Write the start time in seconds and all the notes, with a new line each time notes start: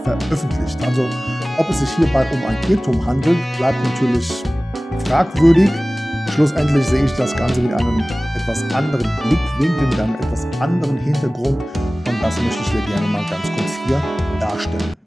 Already playing: A3 C#4 D#4 C#5 D#5 F#5
0.06 B1 A3 C#4 F#4
0.20 muted clean electric guitar stroke, snare, closed hi-hat
0.37 A3 C#4 F#4
0.49 D#2 A3 C#4 D#4, kick, closed hi-hat
0.67 muted clean electric guitar stroke
0.80 B2 D#3 A3 C#4 F#4, closed hi-hat
0.85 C#5
0.97 muted clean electric guitar stroke
1.10 muted clean electric guitar stroke, closed hi-hat
1.27 B2
1.40 D#3 A3 C#4 F#4, closed hi-hat
1.46 G#4
1.57 muted clean electric guitar stroke
1.70 B1 A3 C#4 D#4, muted clean electric guitar stroke, closed hi-hat
1.87 A3 C#4 F#4
2.01 B1 D#3 A3 C#4 D#4 F#4 B5, kick, closed hi-hat
2.06 C#4
2.18 muted clean electric guitar stroke
2.31 A3 C#4 D#4, muted clean electric guitar stroke, closed hi-hat
2.47 B1 A3 C#4 F#4
2.61 A3 C#4 F#4, muted clean electric guitar stroke, snare, closed hi-hat
2.77 A3 C#4 F#4
2.93 D#2, kick, closed hi-hat
3.09 muted clean electric guitar stroke
3.22 B2 D#3 A3 C#4 F#4, closed hi-hat
3.27 B3
3.40 muted clean electric guitar stroke
3.52 muted clean electric guitar stroke, closed hi-hat
3.56 B3
3.70 B2 A3 C#4 F#4
3.83 D#3 A3 C#4 F#4, snare, closed hi-hat
4.00 muted clean electric guitar stroke
4.14 E2, muted clean electric guitar stroke, closed hi-hat
4.30 A3 C#4 F#4
4.45 A1 E3 B3 C#4 G4 B4 G5, kick, closed hi-hat
4.62 muted clean electric guitar stroke
4.74 B3 C#4 G4, muted clean electric guitar stroke, closed hi-hat
4.91 A1 B3 C#4 G4
5.05 snare, closed hi-hat
5.22 B3 C#4 G4
5.35 C#2 B3 C#4 E4 B5, kick, closed hi-hat
5.52 A5, muted clean electric guitar stroke
5.65 A2 E3 B3 C#4 G4 G5, closed hi-hat
5.82 muted clean electric guitar stroke
5.97 muted clean electric guitar stroke, closed hi-hat
6.13 A2
6.26 E3 B3 C#4 G4, snare, closed hi-hat
6.34 F5
6.44 muted clean electric guitar stroke
6.57 F1 B3 C#4 G4 E5, muted clean electric guitar stroke, closed hi-hat
6.74 B3 C#4 G4 D5
6.87 E1 F#3 G#3 B3 D4 F#4 G#4 D5 F#5, kick, closed hi-hat
7.05 muted clean electric guitar stroke
7.17 G#3 D4 F#4, muted clean electric guitar stroke, closed hi-hat
7.22 E5
7.35 E1 B3 D4 G#4
7.48 G#3 D4 F#4, snare, closed hi-hat
7.65 B3 D4 G#4
7.79 E2 B5, kick, closed hi-hat
7.96 G5, muted clean electric guitar stroke
8.09 A1 E3 B3 C#4 G4 B4 C#5 G5, closed hi-hat
8.26 muted clean electric guitar stroke
8.39 muted clean electric guitar stroke, closed hi-hat
8.56 A2 B3 C#4 G4
8.70 E3 B3 C#4 G4, snare, closed hi-hat
8.78 F5
8.88 muted clean electric guitar stroke
9.00 A1, muted clean electric guitar stroke, closed hi-hat
9.05 E5
9.18 B3 C#4 G4 A4 D5
9.31 B1 D#3 A3 C#4 D#4 F#4 B4 A5, kick, closed hi-hat
9.48 muted clean electric guitar stroke
9.61 C#4 D#4 A4 D#5, muted clean electric guitar stroke, closed hi-hat
9.78 B1 A3 C#4 F#4
9.91 snare, closed hi-hat
10.09 A3 C#4 F#4
10.22 D#2 C#4 D#4 A4, kick, closed hi-hat
10.39 muted clean electric guitar stroke
10.52 B2 D#3 A3 C#4 F#4, closed hi-hat
10.69 muted clean electric guitar stroke
10.84 muted clean electric guitar stroke, closed hi-hat
11.00 B2
11.13 D#3 A3 C#4 F#4 F#5, closed hi-hat
11.30 muted clean electric guitar stroke
11.44 B1 C#4 D#4 A4, muted clean electric guitar stroke, closed hi-hat
11.60 A3 C#4 F#4
11.74 E2 F#3 G#3 B3 D4 F#4 G#4 D5 E5 F#5, kick, ride
11.91 muted clean electric guitar stroke
12.05 G#3 D4 E4 G4, muted clean electric guitar stroke, ride
12.21 E2 B3 D4 E4 G#4
12.35 G#3 D4 F#4, muted clean electric guitar stroke, snare, ride
12.39 B3
12.51 B3 D4 G#4
12.57 D4
12.67 G#2, kick, ride
12.72 G4
12.82 muted clean electric guitar stroke
12.87 E4
12.95 E3 F#3 B3 D4 G#4, ride
13.02 B3
13.12 muted clean electric guitar stroke
13.18 D4
13.26 muted clean electric guitar stroke, ride
13.32 E4
13.44 E3 G#3 D4 F#4
13.56 F#3 B3 D4 G#4, snare, ride
13.72 muted clean electric guitar stroke
13.87 E2, muted clean electric guitar stroke, ride
14.03 G#3 B3 D4 F#4 G#4
14.17 E2 F#3 B3 D4 G#4, kick, ride
14.35 muted clean electric guitar stroke
14.48 G#3 D4 E4, muted clean electric guitar stroke, ride
14.65 E2 B3 D4 G#4
14.79 muted clean electric guitar stroke, snare, ride